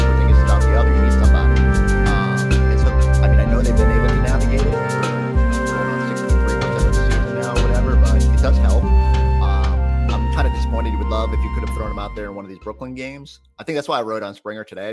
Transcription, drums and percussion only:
0.30 kick
0.48 shaker
0.61 shaker
1.11 shaker
1.24 kick, shaker
1.56 mid tom
1.74 kick, shaker
1.88 shaker
2.06 mid tom, shaker
2.38 shaker
2.51 cross-stick, shaker
2.82 kick
3.01 shaker
3.14 shaker
3.32 kick
3.64 shaker
3.77 kick, shaker
4.08 mid tom
4.27 shaker
4.41 shaker
4.57 mid tom, shaker
4.90 shaker
5.03 cross-stick, shaker
5.35 kick
5.53 shaker
5.67 shaker
6.17 shaker
6.29 kick, shaker
6.48 shaker
6.61 mid tom
6.79 kick, shaker
6.93 shaker
7.11 mid tom, shaker
7.43 shaker
7.56 cross-stick, shaker
7.74 shaker
7.88 kick
8.06 shaker
8.20 shaker
8.38 kick, shaker
8.69 shaker
8.83 kick
9.14 mid tom
9.63 mid tom
10.09 cross-stick
10.40 kick
11.35 kick
11.67 mid tom
11.85 kick
12.16 mid tom
12.62 cross-stick
12.93 kick
13.43 kick

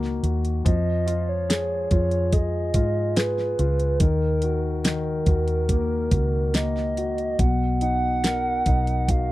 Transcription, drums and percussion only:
0.04 snare
0.24 closed hi-hat
0.45 closed hi-hat
0.66 kick, closed hi-hat
1.08 closed hi-hat
1.50 snare, closed hi-hat
1.91 kick, closed hi-hat
2.11 closed hi-hat
2.32 kick, closed hi-hat
2.74 kick, closed hi-hat
3.16 snare, closed hi-hat
3.38 snare
3.59 closed hi-hat
3.80 closed hi-hat
4.00 kick, closed hi-hat
4.42 closed hi-hat
4.85 snare, closed hi-hat
5.26 kick, closed hi-hat
5.48 closed hi-hat
5.69 kick, closed hi-hat
6.11 kick, closed hi-hat
6.54 snare, closed hi-hat
6.77 snare
6.97 closed hi-hat
7.18 closed hi-hat
7.39 kick, closed hi-hat
7.81 closed hi-hat
8.24 snare, closed hi-hat
8.66 kick, closed hi-hat
8.87 closed hi-hat
9.08 kick, closed hi-hat

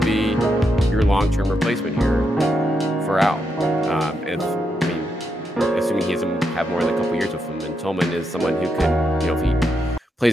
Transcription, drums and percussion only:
0.02 finger snap, snare, closed hi-hat
0.41 closed hi-hat
0.62 kick, closed hi-hat
0.78 kick, closed hi-hat
1.02 kick
1.21 closed hi-hat
1.45 closed hi-hat
1.61 finger snap, snare, closed hi-hat
2.01 closed hi-hat
2.40 closed hi-hat
2.80 closed hi-hat
3.21 finger snap, snare, closed hi-hat
3.61 closed hi-hat
3.83 closed hi-hat
4.01 closed hi-hat
4.40 closed hi-hat
4.81 finger snap, snare, closed hi-hat
5.21 closed hi-hat
5.45 closed hi-hat
5.61 closed hi-hat
6.01 closed hi-hat
6.41 finger snap, snare, closed hi-hat
6.81 closed hi-hat
7.03 closed hi-hat
7.21 closed hi-hat
7.60 closed hi-hat
8.01 finger snap, snare, closed hi-hat
8.40 closed hi-hat
8.65 closed hi-hat
8.80 closed hi-hat
9.21 closed hi-hat
9.62 finger snap, snare, closed hi-hat

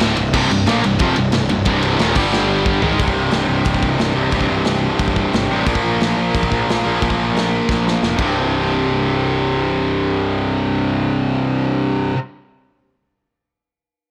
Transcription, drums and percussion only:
0.00 snare, ride
0.17 ride
0.34 kick, crash
0.51 ride
0.67 snare, ride
0.84 ride
0.99 kick, ride
1.16 ride
1.32 snare, ride
1.49 ride
1.65 kick, ride
1.83 ride
1.99 snare, ride
2.15 kick, crash
2.33 snare
2.66 kick
2.82 floor tom
2.99 kick, open hi-hat
3.08 kick
3.31 snare, open hi-hat
3.65 kick, open hi-hat
3.74 kick
3.83 kick
3.99 snare, open hi-hat
4.31 kick, open hi-hat
4.41 kick
4.65 snare, open hi-hat
4.99 kick, open hi-hat
5.08 kick
5.16 kick
5.33 snare, open hi-hat
5.66 kick, open hi-hat
5.75 kick
6.01 snare, open hi-hat
6.35 kick, open hi-hat
6.43 kick
6.52 kick
6.69 snare, open hi-hat
7.02 kick, open hi-hat
7.10 kick
7.37 snare, open hi-hat
7.69 kick, snare
7.88 snare
8.03 snare
8.19 kick, crash

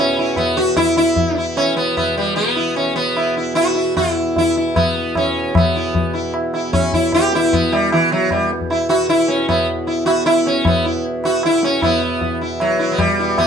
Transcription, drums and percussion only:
0.17 tabla na
0.36 tabla na, tabla ge
0.57 tabla te
0.77 tabla na, tabla ge
0.97 tabla te
1.16 tabla tin, tabla ge
1.57 tabla na
1.97 tabla na, tabla ge
2.37 tabla te
2.57 tabla te
2.77 tabla tin
3.17 tabla na
3.57 tabla na
3.97 tabla na, tabla ge
4.36 tabla tin, tabla ge
4.76 tabla na, tabla ge
4.95 tabla te
5.15 tabla na, tabla ge
5.55 tabla na, tabla ge
5.95 tabla tin, tabla ge
6.34 tabla na
6.54 tabla na
6.73 tabla na, tabla ge
6.93 tabla ge
7.12 tabla na, tabla ge
7.33 tabla te
7.53 tabla tin, tabla ge
7.73 tabla na
7.92 tabla na
8.12 tabla na
8.31 tabla na, tabla ge
8.51 tabla te
8.61 tabla ge
8.71 tabla na
8.90 tabla na
9.10 tabla na
9.29 tabla te
9.49 tabla na, tabla ge
10.07 tabla na
10.27 tabla na
10.46 tabla te
10.65 tabla na, tabla ge
11.24 tabla na
11.43 tabla na
11.63 tabla te
11.82 tabla na, tabla ge
12.21 tabla tin, tabla ge
12.60 tabla na
12.99 tabla na, tabla ge
13.38 tabla na, tabla ge

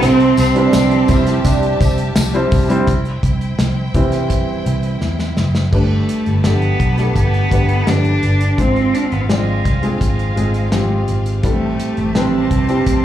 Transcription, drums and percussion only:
0.02 closed hi-hat, tambourine
0.20 closed hi-hat
0.37 closed hi-hat, tambourine
0.56 closed hi-hat
0.73 snare, closed hi-hat, tambourine
0.91 closed hi-hat
1.08 kick, closed hi-hat, tambourine
1.27 snare, closed hi-hat
1.44 kick, closed hi-hat, tambourine
1.63 closed hi-hat
1.81 kick, closed hi-hat, tambourine
1.98 closed hi-hat
2.16 snare, closed hi-hat, tambourine
2.34 closed hi-hat
2.51 kick, open hi-hat, tambourine
2.70 closed hi-hat
2.87 kick, closed hi-hat
3.05 closed hi-hat
3.23 kick, closed hi-hat
3.41 closed hi-hat
3.59 snare, closed hi-hat
3.94 kick, closed hi-hat
4.12 snare, closed hi-hat
4.30 kick, closed hi-hat
4.66 closed hi-hat
4.83 closed hi-hat
5.01 snare
5.19 snare
5.37 snare
5.55 snare
5.73 kick, crash
6.09 closed hi-hat
6.26 closed hi-hat
6.44 snare, closed hi-hat
6.62 closed hi-hat
6.80 kick, closed hi-hat
6.98 snare, closed hi-hat
7.16 kick, closed hi-hat
7.34 closed hi-hat
7.51 kick, closed hi-hat
7.69 closed hi-hat
7.87 snare, closed hi-hat
8.04 closed hi-hat
8.23 closed hi-hat
8.41 closed hi-hat
8.58 kick, closed hi-hat
8.76 closed hi-hat
8.95 closed hi-hat
9.12 closed hi-hat
9.30 snare, closed hi-hat
9.65 kick, closed hi-hat
9.83 closed hi-hat
10.01 kick, closed hi-hat
10.19 closed hi-hat
10.37 closed hi-hat
10.54 closed hi-hat
10.72 snare, closed hi-hat
11.08 closed hi-hat
11.26 closed hi-hat
11.43 kick, closed hi-hat
11.80 closed hi-hat
11.97 closed hi-hat
12.15 snare, closed hi-hat
12.51 kick, closed hi-hat
12.69 closed hi-hat
12.86 kick, closed hi-hat

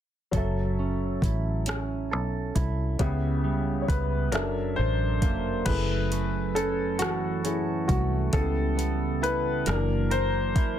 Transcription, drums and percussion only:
0.33 kick, closed hi-hat
1.22 kick, closed hi-hat
1.66 cross-stick, closed hi-hat
2.56 kick, closed hi-hat
2.99 kick, closed hi-hat
3.89 kick, closed hi-hat
4.32 cross-stick, closed hi-hat
5.22 kick, closed hi-hat
5.66 kick, closed hi-hat, crash
6.12 closed hi-hat
6.56 closed hi-hat
6.99 cross-stick, closed hi-hat
7.45 closed hi-hat
7.89 kick, closed hi-hat
8.33 kick, closed hi-hat
8.79 closed hi-hat
9.24 closed hi-hat
9.66 cross-stick, closed hi-hat
10.11 closed hi-hat
10.56 kick, closed hi-hat

